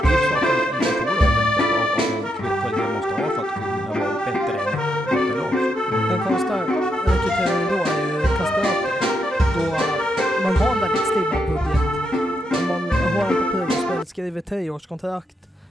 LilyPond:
<<
  \new Staff \with { instrumentName = "Accordion" } { \time 3/4 \key d \minor \tempo 4 = 154 c''8. d''16 c''8. d''16 c''8 d''8~ | d''2 r8 bes'16 a'16 | \key g \minor g'8. a'16 bes'8 g'8 a'8 g'8 | g'8. ees'16 d'8 g'8 f'8 d''16 c''16 |
bes'8. c''16 d''8 bes'8 c''8 a'8 | a'8. g'16 fis'8 a'8 fis'32 ees'32 fis'16 a'8 | bes'8 f''8 d''8 c''8 d''8. c''16 | bes'8 ees''8 d''8 c''8 bes'8 d''16 c''16 |
bes'8. c''16 d''8 bes'8 c''8. bes'16 | a'2 r8 f'16 g'16 | \key d \minor a'8. bes'16 a'8. bes'16 d''4 | c''8. bes'16 a'8. g'16 f'8 g'16 a'16 | }
  \new Staff \with { instrumentName = "Hollow-body jazz guitar" } { \time 3/4 \key d \minor d4 <d' e' f' a'>8 r8 <d' e' f' a'>8 r8 | a,4 <d' e' f' a'>8 r8 <d' e' f' a'>8 r8 | \key g \minor g,4 <bes d' f' g'>8 r8 <bes d' f' g'>8 r8 | g,4 <bes d' f' g'>8 r8 <bes d' f' g'>8 r8 |
d4 <c' d' fis' a'>8 r8 <c' d' fis' a'>8 r8 | a,4 <c' d' fis' a'>8 r8 <c' d' fis' a'>8 r8 | g,4 <bes d' f' g'>8 r8 <bes d' f' g'>8 r8 | g,4 <bes d' f' g'>8 r8 <bes d' f' g'>8 r8 |
g,4 <bes d' g' a'>8 r8 <bes d' g' a'>8 r8 | g,4 <bes d' g' a'>8 r8 <bes d' g' a'>8 r8 | \key d \minor d4 <c' d' f' a'>8 r8 <c' d' f' a'>8 r8 | a,4 <c' d' f' a'>8 r8 <c' d' f' a'>8 r8 | }
  \new DrumStaff \with { instrumentName = "Drums" } \drummode { \time 3/4 <hh bd>4 hh4 <hh sn>4 | <hh bd>4 hh4 <hh sn>4 | r4 r4 r4 | r4 r4 r4 |
r4 r4 r4 | r4 r4 r4 | <bd cymr>8 cymr8 <cymr sn>4 <cymr sn>4 | <bd cymr>4 <cymr sn>4 <cymr sn>4 |
<bd cymr>8 cymr8 <cymr sn>4 <cymr sn>4 | <bd cymr>4 <cymr sn>4 \tuplet 3/2 { bd8 bd8 bd8 } | <hh bd>4 hh4 <hh sn>4 | <hh bd>4 hh4 <hh sn>4 | }
>>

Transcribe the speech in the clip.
GIF saknar en, en forward helt enkelt av, av den kv- kvalitet man måste ha för att kunna vara bättre än ett bottenlag. Mm. Den konstiga rekryteringen då är ju Castellati. Då uh, man har en väldigt slimmad budget. Och man har en på provspel, skriver treårskontrakt.